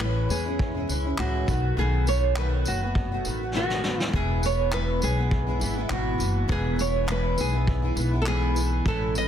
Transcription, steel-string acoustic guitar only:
0.00 A2 E3 G#3 C#4 E4
0.29 E3 G#3 C#4 E4
0.45 G#3 C#4 E4
0.74 G#3 C#4 E4
0.88 E3 G#3 C#4 E4
1.04 G#3 C#4 E4
1.17 A2 E3 G#3 C#4 E4
1.46 D#3 A3 B3
1.50 F#4
1.77 B2 D#3 A3 B3 F#4
2.06 D#3 A3 B3 F#4
2.36 B2 D#3 A3 B3 F#4
2.65 D#3 A3 B3 F#4
2.82 A3 B3 F#4
3.12 A3 B3 F#4
3.25 D#3 A3 B3 F#4
3.41 A3 B3 F#4
3.55 B2 D#3 A3 B3 F#4
3.84 D#3 A3 B3 F#4
4.13 E2 B2 E3 G#3 B3 E4
4.42 E3 G#3 B3 E4
4.72 E2 B2 E3 G#3 B3 E4
5.01 E3 G#3 B3 E4
5.17 E3 G#3 B3 E4
5.47 E3 G#3 B3 E4
5.60 E3 G#3 B3 E4
5.76 E3 G#3 B3 E4
5.89 E2 B2 E3 G#3 B3 E4
6.18 E3 G#3 B3 E4
6.48 E2 B2 E3 G#3 B3 E4
6.76 E3 G#3 B3 E4
7.07 E2 B2 E3 G#3 B3 E4
7.36 E3 G#3 B3 E4
7.52 E3 G#3 B3 E4
7.82 E3 G#3 B3 E4
7.95 E3 G#3 B3 E4
8.11 E3 G#3 B3 E4
8.26 E2 B2 E3 G#3 B3 E4
8.55 E3 G#3 B3 E4
8.86 A2 E3 G#3 C#4 E4
9.15 E3 G#3 C#4 E4

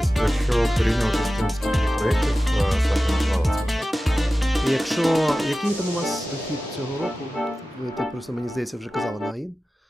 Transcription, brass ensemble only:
0.16 A#3 D4 G4 A4
1.14 A#3 D4 G4 A4
1.38 A#3 D4 G4 A4
1.62 A3 C4 D#4 C5
2.11 A3 C4 D#4 A4
3.09 A3 C4 D#4 A4
3.45 A3 C4 D#4 A4
4.06 A3 C4 D#4 A4
5.04 A3 C4 D#4 A4
5.28 A3 C4 D#4 A4
6.01 A#3 D4 G4 A4
6.99 A#3 D4 G4 A4
7.35 A#3 D4 G4 A4
7.97 A#3 D4 G4 A4
8.94 A#3 D4 G4 A4
9.19 A#3 D4 G4 A4

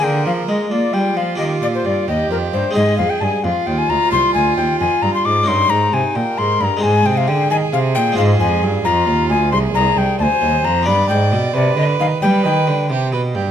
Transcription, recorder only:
0.04 G5
0.26 F5
0.48 D#5
0.71 D5
0.93 G5
1.17 F5
1.39 D#5
1.63 D5
1.75 C5
1.86 D5
2.08 D#5
2.31 A#4
2.53 C5
2.75 D#5
2.98 F5
3.10 G5
3.20 G#5 A5
3.44 F5
3.67 G5
3.78 G#5
3.90 A#5
4.12 C6
4.34 G#5
4.57 G5
4.80 G#5
5.02 A#5
5.14 C6
5.25 D6
5.48 C6
5.70 A#5
5.94 G#5
6.16 G5
6.38 C6
6.61 A#5 B5
6.83 G#5
7.06 G5
7.17 F5
7.28 G5
7.51 G#5
7.73 F5
7.95 G5
8.18 F5
8.40 G#5
8.85 A#5
9.30 G#5
9.52 C6
9.75 A#5
9.98 G5
10.20 G#5 A5
10.65 A#5
10.87 B5
11.09 G5
11.55 D5
11.78 D#5
12.00 F5
12.22 G5
12.45 G5

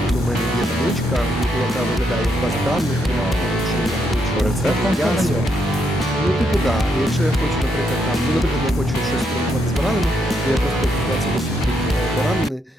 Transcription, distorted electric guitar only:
0.08 E2 B2
0.35 B2 F#3 B3
0.61 E3 B3 E4
0.88 E2 B2
1.15 E2 B2 E3
1.43 A2 E3 A3
1.97 B2 F#3 B3
2.24 E2 B2 E3
2.51 G2 D3 G3
2.79 E2 B2
3.05 E2 B2 E3
3.31 A2 E3 A3
3.84 E2 B2 E3
4.12 G2 D3 G3
4.38 E2 B2
4.64 B2 F#3 B3
4.91 E3 B3 E4
5.18 E2 B2
5.45 G2 D3 G3
5.99 D3 A3 D4
6.53 E2 B2 E3
6.78 G2 D3 G3
7.05 E2 B2
7.32 E2 B2 E3
7.59 A2 E3 A3
8.13 E2 B2 E3
8.40 G2 D3 G3
8.69 E2 B2
8.94 B2 F#3 B3
9.21 E3 B3 E4
9.49 E2 B2
9.76 E2 B2 E3
10.02 A2 E3 A3
10.55 B2 F#3 B3
10.80 E2 B2 E3
11.07 G2 D3 G3
11.35 E2 B2
11.61 E2 B2 E3
11.88 A2 E3 A3
12.43 E2 B2 E3

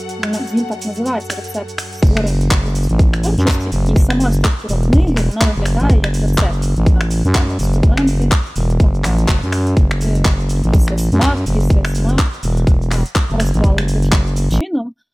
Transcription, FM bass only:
2.03 F#1
2.51 F#1
2.89 A1
3.38 F#2
3.72 F#1
4.69 E1
4.93 E1
5.55 F#1
5.80 A1
6.76 A1
7.25 F#2
7.59 F#1
8.56 E1
9.04 A1
9.43 F#2
9.77 F#1
10.64 A1
11.12 F#2
11.46 F#1
11.70 F#1
12.43 E1
13.30 F#1
13.54 A1
14.12 F#1
14.51 A1

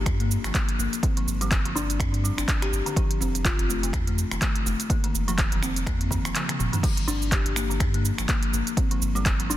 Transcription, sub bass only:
0.06 G2
0.44 G1
0.79 G1
1.27 G1
1.65 G1
2.00 G2
2.38 G1
2.72 G1
3.21 F1
3.59 F1
3.93 F2
4.31 F1
4.66 F1
5.14 F1
5.52 F1
5.87 F2
6.25 F1
6.59 F1
7.08 G1
7.46 G1
7.80 G2
8.19 G1
8.53 G1
9.02 G1
9.40 G1

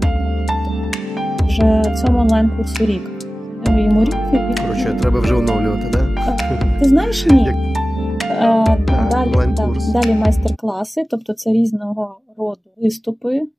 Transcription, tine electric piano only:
0.01 G3 A3 C4 D4 A4
0.69 G3 A3 C4 D4 A4
1.60 G3 A3 C4 D4 A4
3.65 G3 A#3 D4 F4 A4
4.33 G3 A#3 D4 F4 A4
5.24 G3 A#3 D4 F4 A4
7.28 G3 A3 C4 D4 A4
7.96 G3 A3 C4 D4 A4
8.87 G3 A3 C4 D4 A4

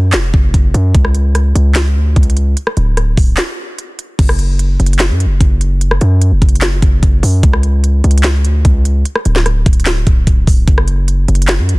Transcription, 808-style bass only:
Already playing: F#2
0.13 F1
0.34 F#1
0.54 F#1
0.74 F#2
0.95 C#2
1.55 C#2
1.96 D2
2.16 C#2
2.77 D1
3.17 D1
4.19 F#1
4.80 F#1
5.10 F#2
5.25 F#1
5.41 F#1
6.01 F#2
6.32 F1
6.42 F#1
6.82 F#1
7.03 F#1
7.23 F#2
7.43 C#2
8.04 C#2
8.45 D2
8.65 C#2
9.26 D1
9.66 D1
10.07 D1
10.27 D1
10.47 D1
10.68 F#1
11.28 F#1
11.59 F#2
11.74 F#1

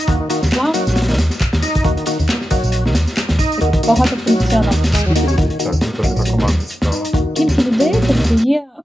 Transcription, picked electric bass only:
0.08 D#2
0.43 D#2
0.87 A#1
1.18 D#2
1.53 D#2
1.84 D#2
2.19 D#2
2.63 A#1
2.95 D#2
3.29 D#2
3.61 D#2
3.96 D#2
4.40 A#1
4.72 D#2
5.06 D#2
5.38 D#2
5.72 D#2
6.16 A#1
6.48 D#2
6.82 D#2
7.13 D#2
7.48 D#2
7.93 A#1
8.24 D#2

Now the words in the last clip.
для реклами. Вони такі багатофункціональні. Скільки людей? Так, мені теж про команду цікаво. Кілька людей, тобто є